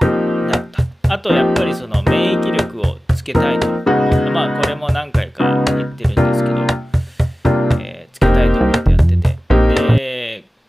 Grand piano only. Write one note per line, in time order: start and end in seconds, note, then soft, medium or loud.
0.01 0.53 F3 medium
0.01 0.53 A#3 medium
0.01 0.53 C4 medium
0.01 0.53 D#4 medium
0.01 0.53 G4 medium
1.29 1.68 F3 medium
1.29 1.68 A#3 medium
1.29 1.69 C4 medium
1.29 1.69 D#4 medium
1.29 1.36 F4 medium
1.36 1.72 G4 medium
2.06 2.58 F3 medium
2.06 2.58 A#3 medium
2.06 2.58 C4 medium
2.06 2.59 D#4 medium
2.06 2.59 G4 medium
3.34 3.73 F3 medium
3.34 3.74 A#3 medium
3.34 3.74 C4 medium
3.34 3.74 D#4 medium
3.34 3.74 A#4 medium
3.86 4.68 C#3 medium
3.86 4.68 G#3 medium
3.86 4.68 B3 medium
3.86 4.68 D#4 medium
3.86 4.69 F#4 loud
5.40 5.79 C#3 medium
5.40 5.79 G#3 medium
5.40 5.79 B3 medium
5.40 5.79 D#4 medium
5.40 5.79 F#4 medium
6.17 6.68 C3 medium
6.17 6.69 G3 medium
6.17 6.69 A#3 medium
6.17 6.69 D4 medium
6.17 6.69 F4 medium
7.45 7.70 C3 medium
7.45 7.71 G3 medium
7.45 7.71 A#3 medium
7.45 7.71 D4 medium
7.45 7.71 F4 medium
8.22 8.74 A#3 medium
8.22 8.74 C4 medium
8.22 8.74 D#4 medium
8.22 8.74 G4 loud
9.50 9.89 A#3 medium
9.50 9.89 C4 medium
9.50 9.89 D#4 medium
9.50 9.89 G4 loud